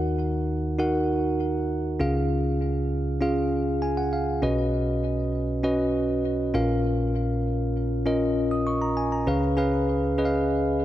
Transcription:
Already playing: D#2 D#3 D#4 F#4 A#4 F#5
0.79 D#4 F#4 A#4 F#5
2.00 C#2 C#3 C#4 F4 G#4 F5
3.21 C#4 F4 G#4 F5
3.82 G#5
3.97 F#5
4.13 F5
4.42 B1 B2 C#4 F#4 B4 D#5
5.63 C#4 F#4 B4 D#5
6.54 A#1 A#2 C#4 F4 A#4 F5
8.06 C#4 F4 A#4 D#5
8.51 D#6
8.67 C#6
8.82 A#5
8.97 G#5
9.12 A#5
9.27 C#2 C#3 C#4 G#4 B4 F5
9.57 C#4 G#4 B4 F5
10.18 C#4 G#4 B4 D#5
10.25 F5

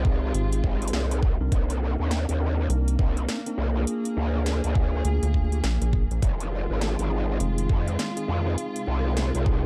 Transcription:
Already playing: C2 C3 G#3 F4
0.05 C4 D#4 F4 G#4, kick
0.34 G#1 C4 D#4 F4 G#4, closed hi-hat
0.52 closed hi-hat
0.64 G#1, kick
0.82 closed hi-hat
0.88 closed hi-hat
0.93 C2 C4 D#4 F4 G#4, snare
1.11 C4 D#4 F4 G#4, closed hi-hat
1.23 kick
1.41 C2 C4 D4 D#4 A#4
1.52 C2 A#3, kick, closed hi-hat
1.70 closed hi-hat
1.99 D#2 C4 D4 D#4 A#4
2.11 snare, closed hi-hat
2.29 D#2, closed hi-hat
2.40 C4 D4 D#4 A#4
2.70 C2 C4 D4 D#4 A#4, closed hi-hat
2.88 closed hi-hat
2.99 C2, kick
3.17 closed hi-hat
3.29 C4 D4 D#4 A#4, snare, closed hi-hat
3.46 C4 D4 D#4 A#4, closed hi-hat
3.58 C2
3.76 A#3 D4 F4 G#4
3.87 G#4, closed hi-hat
4.05 closed hi-hat
4.17 D2
4.35 A#3 D4 F4 G#4
4.46 snare, closed hi-hat
4.64 D2, closed hi-hat
4.75 A#3 D4 F4 G#4, kick
5.05 D2 A#3 D4 F4 G#4, closed hi-hat
5.23 D2, closed hi-hat
5.34 A#3 D4 F4 G#4, kick
5.52 A#3 D4 F4 G4, closed hi-hat
5.64 A#1, snare, closed hi-hat
5.81 A#1, closed hi-hat
5.93 A#3 D4 F4 G#4, kick
6.11 A#1, closed hi-hat
6.22 F1 D#3 G#3 F4, kick, closed hi-hat
6.40 closed hi-hat
6.70 G#1 C4 D#4 F4 G#4
6.81 snare, closed hi-hat
6.99 G#1, closed hi-hat
7.10 C4 D#4 F4 G#4
7.40 F1 C4 D#4 F4 G#4, closed hi-hat
7.58 closed hi-hat
7.69 F2, kick
7.88 closed hi-hat
7.99 C4 D#4 F4 G#4, snare, closed hi-hat
8.17 C4 D#4 F4 G#4, closed hi-hat
8.28 F2
8.46 C4 D#4 F4 G#4
8.58 C3 G#3, closed hi-hat
8.76 closed hi-hat
8.87 C2
9.05 C4 D#4 F4 G#4
9.17 snare, closed hi-hat
9.34 C2, closed hi-hat
9.46 C4 D#4 F4 G#4, kick

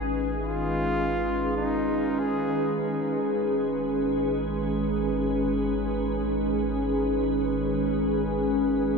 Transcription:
Already playing: G#1 D#3 G#3 C#4 D#4 G#4 B4
0.38 F4
1.57 D#4
2.19 G#4
2.77 G#1

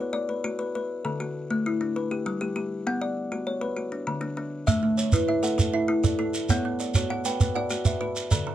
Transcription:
Already playing: C#5
0.00 B4
0.13 D5
0.29 B4
0.44 F#4
0.59 B4
0.75 B4
1.05 D3 A4
1.20 F#4
1.50 A3
1.66 E4
1.81 D4
1.96 B4
2.11 G4
2.26 G3
2.41 G4
2.56 G4
2.87 B3 F#5
3.02 D5
3.32 F#4
3.47 C#5
3.61 B4
3.77 F#4
3.92 D4
4.07 D3
4.21 D4
4.37 D4
4.67 A3 E5, shekere
4.83 A3
4.98 C#5, shekere
5.12 E4 B4, shekere
5.28 E4 E5
5.43 A4 F#5, shekere
5.58 A4, shekere
5.74 E4 E5
5.88 E4
6.04 A4 D5, shekere
6.19 E4 A4
6.34 shekere
6.49 B3 C#5 F#5, shekere
6.65 B3
6.80 D5, shekere
6.94 F#4 C#5, shekere
7.10 F#4 F#5
7.25 B4 G5, shekere
7.40 B4, shekere
7.55 F#4 D5 F#5
7.70 F#4, shekere
7.85 B4 E5, shekere
8.01 F#4 B4
8.16 shekere
8.31 D3 A4 D5, shekere
8.47 D3

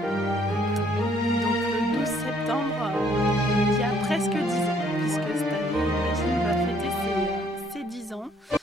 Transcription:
0.01 G2 D#3 G3 G4 A#4 G5
0.49 G#3 G#4 G#5
0.97 A#3 A#4 A#5
1.02 A#3
1.92 D#3 D#4 D#5
2.92 C2 D#3 G#3 G#4 C5 G#5
3.88 G3 G4 G5
4.34 F3 F4 F5
4.79 D#3 D#4 D#5
5.24 D3 D4 D5
5.28 D4
5.70 D#3 D#4 C5 D#5
5.74 D#2 D#3 D#4 D#5
6.18 F3 F4 F5
6.65 G3 G4 G5
8.50 C2 D#3 D4 C5 D5 D6

